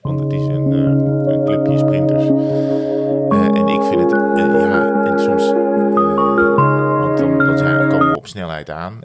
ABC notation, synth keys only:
X:1
M:4/4
L:1/8
Q:1/4=147
K:Db
V:1 name="Synth keys"
D,3 D D, D, d D | D,3 D D, D, d D | A,3 F A, A, B F | A,3 F A, A, B F |
D,3 D D, D, d D |]